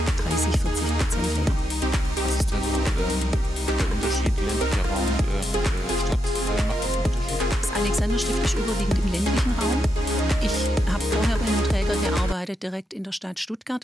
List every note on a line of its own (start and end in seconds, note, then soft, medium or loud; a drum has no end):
0.00 0.28 D#2 loud
0.00 1.43 A#2 medium
0.00 5.15 D#3 medium
0.00 1.43 G#3 medium
0.00 0.28 A#3 medium
0.00 0.28 D#4 medium
0.00 5.15 D#4 medium
0.00 0.28 G#4 medium
0.07 kick loud
0.07 clap loud
0.07 closed hi-hat medium
0.07 ride medium
0.19 cross-stick medium
0.19 closed hi-hat soft
0.31 0.63 D#2 loud
0.31 0.43 A#3 medium
0.31 0.43 D#4 medium
0.31 0.43 G#4 loud
0.31 open hi-hat medium
0.42 closed hi-hat medium
0.54 kick loud
0.54 closed hi-hat medium
0.54 ride medium
0.65 1.10 D#2 loud
0.65 1.09 A#3 medium
0.65 1.09 D#4 medium
0.65 1.09 G#4 medium
0.65 closed hi-hat soft
0.77 open hi-hat loud
0.89 closed hi-hat medium
1.00 kick loud
1.00 clap loud
1.00 closed hi-hat medium
1.00 ride medium
1.12 1.45 D#2 loud
1.12 1.25 A#3 loud
1.12 1.25 D#4 medium
1.12 1.25 A#4 loud
1.12 cross-stick medium
1.12 closed hi-hat soft
1.24 open hi-hat medium
1.35 closed hi-hat medium
1.47 1.80 C2 loud
1.47 8.87 C3 medium
1.47 5.15 G3 medium
1.47 1.60 C4 medium
1.47 1.60 D#4 medium
1.47 1.60 G4 medium
1.47 kick loud
1.47 closed hi-hat medium
1.47 ride medium
1.59 closed hi-hat soft
1.70 open hi-hat loud
1.82 2.14 C2 loud
1.82 2.14 C4 medium
1.82 2.14 D#4 medium
1.82 2.14 G4 medium
1.82 closed hi-hat medium
1.93 kick loud
1.93 clap loud
1.93 closed hi-hat medium
1.93 ride medium
2.05 closed hi-hat soft
2.17 2.49 C2 loud
2.17 2.29 C4 medium
2.17 2.29 D#4 medium
2.17 2.29 G4 medium
2.17 2.29 G4 loud
2.17 open hi-hat medium
2.28 closed hi-hat medium
2.40 kick loud
2.40 closed hi-hat medium
2.40 ride medium
2.52 2.96 C2 medium
2.52 2.95 C4 medium
2.52 2.95 D#4 medium
2.52 2.95 G4 medium
2.52 2.96 G4 medium
2.52 closed hi-hat soft
2.63 open hi-hat loud
2.75 closed hi-hat medium
2.86 kick loud
2.86 clap loud
2.86 closed hi-hat medium
2.86 ride medium
2.98 3.31 C2 loud
2.98 3.11 C4 loud
2.98 3.11 D#4 medium
2.98 3.11 A#4 loud
2.98 closed hi-hat soft
3.10 open hi-hat medium
3.21 closed hi-hat medium
3.33 3.66 C2 loud
3.33 3.46 C4 medium
3.33 3.46 D#4 medium
3.33 3.46 G4 medium
3.33 kick loud
3.33 closed hi-hat medium
3.33 ride medium
3.45 closed hi-hat soft
3.56 open hi-hat loud
3.68 4.01 C2 loud
3.68 4.00 C4 medium
3.68 4.00 D#4 medium
3.68 4.00 G4 medium
3.68 clap soft
3.68 closed hi-hat medium
3.79 kick loud
3.79 clap loud
3.79 closed hi-hat medium
3.79 ride medium
3.91 cross-stick medium
3.91 closed hi-hat soft
4.03 4.35 C2 loud
4.03 4.15 C4 medium
4.03 4.15 D#4 medium
4.03 4.15 G4 medium
4.03 4.15 G4 loud
4.03 open hi-hat medium
4.15 closed hi-hat medium
4.26 kick loud
4.26 closed hi-hat medium
4.26 ride medium
4.38 4.59 C2 loud
4.38 4.59 C4 medium
4.38 4.59 D#4 medium
4.38 4.59 G4 medium
4.38 closed hi-hat soft
4.49 open hi-hat loud
4.61 4.82 C2 loud
4.61 4.81 C4 loud
4.61 4.81 D#4 medium
4.61 4.81 A#4 loud
4.61 closed hi-hat medium
4.72 kick loud
4.72 clap loud
4.72 closed hi-hat medium
4.72 ride medium
4.84 5.17 C2 loud
4.84 5.16 C4 loud
4.84 5.16 D#4 medium
4.84 5.16 F4 loud
4.84 cross-stick medium
4.84 closed hi-hat soft
4.96 open hi-hat medium
5.08 closed hi-hat medium
5.19 5.52 F1 loud
5.19 8.88 F3 medium
5.19 8.88 G#3 medium
5.19 8.88 F4 medium
5.19 5.32 G#4 medium
5.19 kick loud
5.19 closed hi-hat medium
5.19 ride medium
5.31 closed hi-hat soft
5.42 open hi-hat loud
5.54 5.87 F1 loud
5.54 5.86 C4 medium
5.54 5.86 F4 medium
5.54 5.86 G#4 medium
5.54 closed hi-hat medium
5.66 kick loud
5.66 clap loud
5.66 closed hi-hat medium
5.66 ride medium
5.77 closed hi-hat soft
5.89 6.21 F1 loud
5.89 6.01 C4 medium
5.89 6.01 F4 medium
5.89 6.01 G#4 loud
5.89 open hi-hat medium
6.01 closed hi-hat medium
6.12 kick loud
6.12 closed hi-hat medium
6.12 ride medium
6.24 6.68 F1 medium
6.24 6.68 C4 medium
6.24 6.68 F4 medium
6.24 6.68 G#4 medium
6.24 closed hi-hat soft
6.35 open hi-hat loud
6.47 6.55 D#5 medium
6.47 closed hi-hat medium
6.59 6.66 D#5 medium
6.59 kick loud
6.59 clap loud
6.59 closed hi-hat medium
6.59 ride medium
6.70 7.03 F1 loud
6.70 6.83 C4 loud
6.70 6.83 F4 medium
6.70 6.83 A#4 loud
6.70 closed hi-hat soft
6.82 6.97 C5 medium
6.82 open hi-hat medium
6.94 closed hi-hat medium
7.05 7.38 F1 loud
7.05 7.18 C4 medium
7.05 7.18 F4 medium
7.05 7.18 G#4 medium
7.05 kick loud
7.05 closed hi-hat medium
7.05 ride medium
7.17 closed hi-hat soft
7.28 7.44 A#4 medium
7.28 open hi-hat loud
7.40 7.73 F1 loud
7.40 7.72 C4 medium
7.40 7.72 F4 medium
7.40 7.72 G#4 medium
7.40 clap soft
7.40 closed hi-hat medium
7.52 kick loud
7.52 clap loud
7.52 closed hi-hat medium
7.52 ride medium
7.63 cross-stick medium
7.63 closed hi-hat soft
7.75 8.07 F1 loud
7.75 7.87 C4 medium
7.75 7.87 F4 medium
7.75 7.87 G#4 loud
7.75 7.82 G#4 loud
7.75 7.87 G#4 loud
7.75 open hi-hat loud
7.87 7.94 G#4 medium
7.87 closed hi-hat medium
7.98 8.06 G#4 medium
7.98 kick loud
7.98 closed hi-hat medium
7.98 ride medium
8.10 8.54 F1 medium
8.10 8.53 C4 medium
8.10 8.54 F4 medium
8.10 8.54 G#4 medium
8.10 8.17 G#4 medium
8.10 8.54 G#4 medium
8.10 closed hi-hat soft
8.22 open hi-hat loud
8.33 8.41 G#4 medium
8.33 closed hi-hat medium
8.45 8.52 G#4 medium
8.45 kick loud
8.45 clap loud
8.45 closed hi-hat medium
8.45 ride medium
8.56 8.89 F1 loud
8.56 8.69 C4 loud
8.56 8.69 F4 medium
8.56 8.69 A#4 loud
8.56 cross-stick medium
8.56 closed hi-hat soft
8.68 open hi-hat loud
8.80 closed hi-hat medium
8.91 9.24 C#2 loud
8.91 12.32 C#3 medium
8.91 9.04 F3 medium
8.91 12.32 F3 medium
8.91 9.04 G#3 medium
8.91 12.32 G#3 medium
8.91 9.04 C#4 medium
8.91 9.04 D#4 medium
8.91 12.32 D#4 loud
8.91 9.04 G#4 medium
8.91 kick loud
8.91 closed hi-hat medium
8.91 ride medium
9.03 closed hi-hat soft
9.14 open hi-hat loud
9.26 9.59 C#2 loud
9.26 9.58 F3 medium
9.26 9.58 G#3 medium
9.26 9.58 C#4 medium
9.26 9.58 D#4 medium
9.26 9.58 G#4 medium
9.26 9.58 G#4 loud
9.26 closed hi-hat medium
9.38 kick loud
9.38 clap loud
9.38 closed hi-hat medium
9.38 ride medium
9.49 closed hi-hat soft
9.61 9.93 C#2 loud
9.61 9.73 F3 medium
9.61 9.73 G#3 medium
9.61 9.73 C#4 medium
9.61 9.73 D#4 medium
9.61 9.73 G#4 loud
9.61 open hi-hat loud
9.73 closed hi-hat medium
9.84 kick loud
9.84 closed hi-hat medium
9.84 ride medium
9.96 10.40 C#2 loud
9.96 10.40 F3 medium
9.96 10.40 G#3 medium
9.96 10.40 C#4 medium
9.96 10.40 D#4 medium
9.96 10.40 G#4 medium
9.96 closed hi-hat soft
10.07 open hi-hat loud
10.19 10.27 D#5 medium
10.19 closed hi-hat medium
10.30 10.38 D#5 medium
10.30 kick loud
10.30 clap loud
10.30 closed hi-hat medium
10.30 ride medium
10.42 10.75 C#2 loud
10.42 10.55 F3 loud
10.42 10.55 G#3 medium
10.42 10.55 C#4 medium
10.42 10.55 D#4 medium
10.42 10.55 A#4 loud
10.42 closed hi-hat soft
10.54 10.69 C5 medium
10.54 open hi-hat loud
10.66 closed hi-hat medium
10.77 11.10 C#2 loud
10.77 10.90 F3 medium
10.77 10.90 G#3 medium
10.77 10.90 C#4 medium
10.77 10.90 D#4 medium
10.77 10.90 G#4 medium
10.77 kick loud
10.77 closed hi-hat medium
10.77 ride medium
10.89 closed hi-hat soft
11.00 11.16 A#4 medium
11.00 open hi-hat loud
11.12 11.45 C#2 loud
11.12 11.44 F3 medium
11.12 11.44 G#3 medium
11.12 11.44 C#4 medium
11.12 11.44 D#4 medium
11.12 11.44 G#4 medium
11.12 clap soft
11.12 closed hi-hat medium
11.24 kick loud
11.24 clap loud
11.24 closed hi-hat medium
11.24 ride medium
11.35 cross-stick medium
11.35 closed hi-hat soft
11.47 11.80 C#2 loud
11.47 11.59 F3 medium
11.47 11.59 G#3 medium
11.47 11.59 C#4 medium
11.47 11.59 D#4 medium
11.47 11.59 G#4 loud
11.47 open hi-hat loud
11.59 closed hi-hat soft
11.70 kick loud
11.70 closed hi-hat soft
11.70 ride medium
11.82 12.03 C#2 loud
11.82 12.03 F3 medium
11.82 12.03 G#3 medium
11.82 12.03 C#4 medium
11.82 12.03 D#4 medium
11.82 12.03 G#4 medium
11.82 closed hi-hat soft
11.94 open hi-hat loud
12.05 12.26 C#2 loud
12.05 12.25 F3 loud
12.05 12.25 G#3 loud
12.05 12.25 C#4 medium
12.05 12.25 D#4 medium
12.05 12.25 A#4 loud
12.05 closed hi-hat soft
12.17 kick loud
12.17 clap loud
12.17 closed hi-hat soft
12.17 ride medium
12.28 12.32 C#2 medium
12.28 12.32 F3 loud
12.28 12.32 G#3 medium
12.28 12.32 C#4 medium
12.28 12.32 D#4 medium
12.28 12.32 F4 loud
12.28 cross-stick medium
12.28 closed hi-hat soft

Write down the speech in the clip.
30, 40 Prozent leer. Was ist da so ähm, der Unterschied ländlicher Raum, ähm, äh, Stadt? Äh, macht das einen Unterschied? Das Alexanderstift ist überwiegend im ländlichen Raum. Ich habe vorher bei einem Träger gearbeitet, direkt in der Stadt Stuttgart.